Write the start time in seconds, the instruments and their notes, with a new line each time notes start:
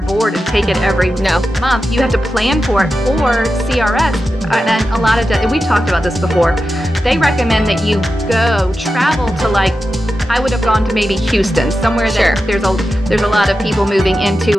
Already playing: log drum bass E2, ambient pad E3 D4 G4 F#5, synth keys E3 D4 F#4 G4 F#5, downlifter
0.08 shaker
0.20 open hi-hat, shaker
0.35 synth keys E5 A5, snare, shaker
0.47 log drum bass D2, synth keys F#5 B5, kick, clap, shaker
0.62 synth keys D5 G5, cross-stick, mid tom, shaker
0.74 log drum bass A1, synth keys A3 G4 B4 C5, ambient pad A3 C4, snare, open hi-hat, shaker
0.89 log drum bass A1, shaker
1.02 log drum bass A1, kick, shaker
1.17 shaker
1.29 log drum bass A1, open hi-hat, shaker
1.43 cross-stick, shaker
1.56 kick, clap, shaker
1.71 shaker
1.83 log drum bass A1, open hi-hat, shaker
1.97 synth keys A3 G4 B4 C5, cross-stick, shaker
2.10 log drum bass G1, kick, shaker
2.25 cross-stick, shaker
2.37 open hi-hat, shaker
2.52 log drum bass A1, shaker
2.64 kick, clap, shaker
2.79 mid tom, shaker
2.90 log drum bass G1, synth keys A3 G4 B4 D5, open hi-hat, shaker
3.06 shaker
3.18 log drum bass A1, synth keys A3 G4 B4 C#5, kick, shaker
3.26 synth keys D5
3.33 shaker
3.45 log drum bass A1, open hi-hat, shaker
3.60 cross-stick, shaker
3.72 kick, clap, shaker
3.87 shaker
3.99 log drum bass A1, open hi-hat, shaker
4.14 cross-stick, snare, shaker
4.26 kick, shaker
4.41 mid tom, shaker
4.53 synth keys A3 G4 B4 D5, cross-stick, open hi-hat, shaker
4.68 snare, shaker
4.80 log drum bass G1, kick, clap, shaker
4.95 cross-stick, mid tom, shaker
5.07 log drum bass A1, snare, open hi-hat, shaker
5.22 log drum bass A1, shaker
5.34 log drum bass E2, synth keys E3 D4 G4 F#5, ambient pad E3 D4 F#5, kick, shaker
5.49 shaker
5.61 log drum bass E2, open hi-hat, shaker
5.76 cross-stick, shaker
5.88 kick, clap, shaker
6.03 shaker
6.15 log drum bass E2, open hi-hat, shaker
6.30 synth keys E3 D4 G4 F#5, cross-stick, shaker
6.42 log drum bass D2, kick, shaker
6.57 cross-stick, shaker
6.69 open hi-hat, shaker
6.84 log drum bass E2, shaker
6.96 kick, clap, shaker
7.11 mid tom, shaker
7.23 log drum bass D2, synth keys E3 D4 G4 F#5, open hi-hat, shaker
7.38 shaker
7.50 log drum bass E2, synth keys E3 D4 G4 E5, kick, shaker
7.65 shaker
7.77 log drum bass E2, open hi-hat, shaker
7.92 cross-stick, shaker
8.04 kick, clap, shaker
8.19 shaker
8.31 log drum bass E2, open hi-hat, shaker
8.47 cross-stick, shaker
8.59 kick, shaker
8.73 shaker
8.85 synth keys E3 D4 G4 F#5, open hi-hat, shaker
9.00 snare, shaker
9.12 log drum bass D2, kick, clap, shaker
9.27 cross-stick, mid tom, shaker
9.39 log drum bass A1, synth keys A3 G4 B4 C5, ambient pad A3 C4, snare, open hi-hat, shaker
9.54 log drum bass A1, shaker
9.66 log drum bass A1, kick, shaker
9.81 shaker
9.94 log drum bass A1, open hi-hat, shaker
10.08 cross-stick, shaker
10.21 kick, clap, shaker
10.36 shaker
10.48 log drum bass A1, open hi-hat, shaker
10.62 synth keys A3 G4 B4 C5, cross-stick, shaker
10.75 log drum bass G1, kick, shaker
10.90 cross-stick, shaker
11.02 open hi-hat, shaker
11.17 log drum bass A1, shaker
11.29 kick, clap, shaker
11.44 mid tom, shaker
11.55 log drum bass G1, synth keys A3 G4 B4 D5, open hi-hat, shaker
11.71 shaker
11.82 log drum bass A1, synth keys A3 G4 B4 D5, kick, shaker
11.98 shaker
12.10 log drum bass A1, open hi-hat, shaker
12.25 cross-stick, shaker
12.37 kick, clap, shaker
12.52 shaker
12.64 log drum bass A1, open hi-hat, shaker
12.79 cross-stick, snare, shaker
12.91 kick, shaker
13.06 log drum bass G1, mid tom, shaker
13.18 log drum bass A1, synth keys A3 G4 B4 D5 F#5, cross-stick, open hi-hat, shaker
13.33 snare, shaker
13.45 log drum bass A1, synth keys F#5 G5 B5, kick, clap, shaker
13.60 cross-stick, mid tom, shaker
13.72 log drum bass C2, synth keys E5 A5, snare, open hi-hat, shaker
13.87 synth keys B4 E5, shaker
13.99 log drum bass E2, synth keys E3 D4 G4 F#5, kick, shaker
14.14 high conga, shaker
14.26 log drum bass E2, open hi-hat, shaker
14.41 cross-stick, shaker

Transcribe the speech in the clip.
board and take it every No. month. You have to plan for it. Or CRS, and, and a lot of de- and we've talked about this before. They recommend that you go travel to like. I would have gone to maybe Houston, somewhere that Sure. there's a there's a lot of people moving into